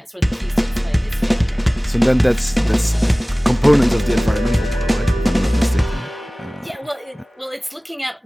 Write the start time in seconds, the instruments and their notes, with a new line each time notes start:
0.22 sub bass D1, kick, ride
0.32 snare
0.40 sub bass D1, ride
0.50 ride
0.58 snare, ride
0.68 ride
0.76 sub bass D1, snare, ride
0.94 kick, ride
1.12 sub bass D1, ride
1.22 snare
1.30 snare, ride
1.40 kick
1.48 ride
1.58 snare
1.66 kick, ride
1.76 snare
1.84 sub bass D1, ride
1.94 ride
2.02 snare, ride
2.20 sub bass D1, kick, ride
2.29 snare
2.38 ride
2.47 ride
2.56 sub bass A1, snare, ride
2.65 snare
2.74 snare, ride
2.84 snare
2.92 open hi-hat
3.02 snare
3.09 sub bass E1, ambient pad E4 G4 B4 D5, kick, closed hi-hat, ride
3.20 snare
3.28 sub bass E1, closed hi-hat, ride
3.36 ride
3.46 snare, closed hi-hat, ride
3.56 ride
3.64 sub bass E1, snare, closed hi-hat, ride
3.73 snare, ride
3.82 snare, closed hi-hat, ride
3.91 snare, ride
3.99 sub bass E1, closed hi-hat, ride
4.09 snare, closed hi-hat
4.17 snare, closed hi-hat, ride
4.27 kick, snare
4.36 closed hi-hat, ride
4.45 snare
4.54 kick, closed hi-hat, ride
4.63 snare
4.71 sub bass E1, closed hi-hat, ride
4.81 ride
4.89 snare, closed hi-hat, ride
5.07 sub bass E1, kick, closed hi-hat, ride
5.25 snare, closed hi-hat, ride
5.35 snare, ride
5.43 sub bass B1, snare, open hi-hat, ride
5.53 snare
5.61 snare, closed hi-hat, ride
5.71 snare
5.79 sub bass D1, kick, crash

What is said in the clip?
Yes, were the keys to explain his failure. So then that's that's components of the environmental model, right? If I'm not mistaken. Uh, yeah well it, well it's looking at